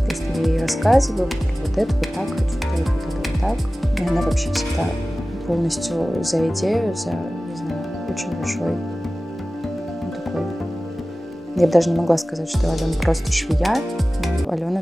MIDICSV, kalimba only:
0, 0, Header, 1, 2, 480
1, 0, Start_track
1, 0, Tempo, 483871
1, 919, Time_signature, 4, 2, 24, 8
1, 14330, End_track
2, 0, Start_track
2, 0, Title_t, "Kalimba"
2, 0, Program_c, 0, 108
2, 103, Note_on_c, 0, 64, 100
2, 190, Note_off_c, 0, 64, 0
2, 203, Note_on_c, 0, 76, 76
2, 328, Note_off_c, 0, 76, 0
2, 443, Note_on_c, 0, 72, 107
2, 568, Note_off_c, 0, 72, 0
2, 583, Note_on_c, 0, 67, 77
2, 675, Note_off_c, 0, 67, 0
2, 823, Note_on_c, 0, 62, 95
2, 910, Note_off_c, 0, 62, 0
2, 921, Note_on_c, 0, 67, 79
2, 996, Note_off_c, 0, 67, 0
2, 1160, Note_on_c, 0, 70, 78
2, 1294, Note_off_c, 0, 70, 0
2, 1401, Note_on_c, 0, 67, 83
2, 1527, Note_off_c, 0, 67, 0
2, 1541, Note_on_c, 0, 67, 82
2, 1634, Note_off_c, 0, 67, 0
2, 1781, Note_on_c, 0, 62, 101
2, 1869, Note_off_c, 0, 62, 0
2, 1879, Note_on_c, 0, 74, 80
2, 2006, Note_off_c, 0, 74, 0
2, 2021, Note_on_c, 0, 64, 101
2, 2109, Note_off_c, 0, 64, 0
2, 2119, Note_on_c, 0, 76, 73
2, 2246, Note_off_c, 0, 76, 0
2, 2360, Note_on_c, 0, 72, 102
2, 2487, Note_off_c, 0, 72, 0
2, 2502, Note_on_c, 0, 67, 78
2, 2594, Note_off_c, 0, 67, 0
2, 2741, Note_on_c, 0, 62, 96
2, 2829, Note_off_c, 0, 62, 0
2, 2839, Note_on_c, 0, 67, 81
2, 2915, Note_off_c, 0, 67, 0
2, 3080, Note_on_c, 0, 70, 75
2, 3214, Note_off_c, 0, 70, 0
2, 3319, Note_on_c, 0, 67, 79
2, 3446, Note_off_c, 0, 67, 0
2, 3460, Note_on_c, 0, 67, 81
2, 3553, Note_off_c, 0, 67, 0
2, 3699, Note_on_c, 0, 62, 99
2, 3788, Note_off_c, 0, 62, 0
2, 3799, Note_on_c, 0, 74, 83
2, 3926, Note_off_c, 0, 74, 0
2, 3940, Note_on_c, 0, 64, 102
2, 4029, Note_off_c, 0, 64, 0
2, 4040, Note_on_c, 0, 76, 77
2, 4115, Note_off_c, 0, 76, 0
2, 4181, Note_on_c, 0, 74, 94
2, 4269, Note_off_c, 0, 74, 0
2, 4280, Note_on_c, 0, 74, 84
2, 4407, Note_off_c, 0, 74, 0
2, 4421, Note_on_c, 0, 62, 99
2, 4509, Note_off_c, 0, 62, 0
2, 4520, Note_on_c, 0, 70, 107
2, 4654, Note_off_c, 0, 70, 0
2, 4760, Note_on_c, 0, 67, 70
2, 4836, Note_off_c, 0, 67, 0
2, 5000, Note_on_c, 0, 70, 67
2, 5134, Note_off_c, 0, 70, 0
2, 5241, Note_on_c, 0, 67, 73
2, 5367, Note_off_c, 0, 67, 0
2, 5380, Note_on_c, 0, 67, 72
2, 5474, Note_off_c, 0, 67, 0
2, 5620, Note_on_c, 0, 62, 87
2, 5709, Note_off_c, 0, 62, 0
2, 5719, Note_on_c, 0, 74, 75
2, 5846, Note_off_c, 0, 74, 0
2, 5860, Note_on_c, 0, 65, 94
2, 5949, Note_off_c, 0, 65, 0
2, 5958, Note_on_c, 0, 77, 67
2, 6086, Note_off_c, 0, 77, 0
2, 6198, Note_on_c, 0, 72, 90
2, 6326, Note_off_c, 0, 72, 0
2, 6340, Note_on_c, 0, 67, 65
2, 6434, Note_off_c, 0, 67, 0
2, 6578, Note_on_c, 0, 62, 88
2, 6668, Note_off_c, 0, 62, 0
2, 6678, Note_on_c, 0, 67, 73
2, 6755, Note_off_c, 0, 67, 0
2, 6918, Note_on_c, 0, 70, 68
2, 7053, Note_off_c, 0, 70, 0
2, 7158, Note_on_c, 0, 67, 76
2, 7286, Note_off_c, 0, 67, 0
2, 7297, Note_on_c, 0, 67, 74
2, 7392, Note_off_c, 0, 67, 0
2, 7539, Note_on_c, 0, 62, 90
2, 7628, Note_off_c, 0, 62, 0
2, 7637, Note_on_c, 0, 74, 74
2, 7765, Note_off_c, 0, 74, 0
2, 7779, Note_on_c, 0, 65, 91
2, 7868, Note_off_c, 0, 65, 0
2, 7878, Note_on_c, 0, 77, 70
2, 8006, Note_off_c, 0, 77, 0
2, 8118, Note_on_c, 0, 72, 95
2, 8246, Note_off_c, 0, 72, 0
2, 8259, Note_on_c, 0, 67, 69
2, 8353, Note_off_c, 0, 67, 0
2, 8500, Note_on_c, 0, 62, 95
2, 8589, Note_off_c, 0, 62, 0
2, 8598, Note_on_c, 0, 67, 74
2, 8675, Note_off_c, 0, 67, 0
2, 8838, Note_on_c, 0, 70, 70
2, 8973, Note_off_c, 0, 70, 0
2, 9079, Note_on_c, 0, 67, 76
2, 9206, Note_off_c, 0, 67, 0
2, 9221, Note_on_c, 0, 67, 75
2, 9314, Note_off_c, 0, 67, 0
2, 9460, Note_on_c, 0, 62, 93
2, 9549, Note_off_c, 0, 62, 0
2, 9560, Note_on_c, 0, 74, 80
2, 9687, Note_off_c, 0, 74, 0
2, 9702, Note_on_c, 0, 65, 88
2, 9790, Note_off_c, 0, 65, 0
2, 9801, Note_on_c, 0, 77, 72
2, 9927, Note_off_c, 0, 77, 0
2, 10041, Note_on_c, 0, 72, 100
2, 10167, Note_off_c, 0, 72, 0
2, 10183, Note_on_c, 0, 67, 66
2, 10275, Note_off_c, 0, 67, 0
2, 10422, Note_on_c, 0, 62, 90
2, 10510, Note_off_c, 0, 62, 0
2, 10519, Note_on_c, 0, 67, 73
2, 10595, Note_off_c, 0, 67, 0
2, 10759, Note_on_c, 0, 70, 72
2, 10893, Note_off_c, 0, 70, 0
2, 11000, Note_on_c, 0, 67, 79
2, 11126, Note_off_c, 0, 67, 0
2, 11142, Note_on_c, 0, 67, 76
2, 11235, Note_off_c, 0, 67, 0
2, 11382, Note_on_c, 0, 62, 97
2, 11470, Note_off_c, 0, 62, 0
2, 11480, Note_on_c, 0, 74, 79
2, 11606, Note_off_c, 0, 74, 0
2, 11622, Note_on_c, 0, 65, 92
2, 11710, Note_off_c, 0, 65, 0
2, 11720, Note_on_c, 0, 77, 73
2, 11846, Note_off_c, 0, 77, 0
2, 12441, Note_on_c, 0, 67, 82
2, 12516, Note_off_c, 0, 67, 0
2, 12681, Note_on_c, 0, 70, 76
2, 12814, Note_off_c, 0, 70, 0
2, 13061, Note_on_c, 0, 67, 80
2, 13154, Note_off_c, 0, 67, 0
2, 13302, Note_on_c, 0, 62, 103
2, 13390, Note_off_c, 0, 62, 0
2, 13401, Note_on_c, 0, 74, 82
2, 13527, Note_off_c, 0, 74, 0
2, 13542, Note_on_c, 0, 65, 101
2, 13630, Note_off_c, 0, 65, 0
2, 13640, Note_on_c, 0, 77, 75
2, 13767, Note_off_c, 0, 77, 0
2, 13880, Note_on_c, 0, 72, 102
2, 14007, Note_off_c, 0, 72, 0
2, 14021, Note_on_c, 0, 67, 78
2, 14114, Note_off_c, 0, 67, 0
2, 14263, Note_on_c, 0, 62, 106
2, 14330, Note_off_c, 0, 62, 0
2, 14330, End_track
0, 0, End_of_file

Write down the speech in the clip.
просто я ей рассказываю, говорю, вот это вот так хочу сделать, вот это вот так. И она вообще всегда полностью за идею, за, не знаю, очень большой такой я бы даже не могла сказать, что Алена просто швея. Алена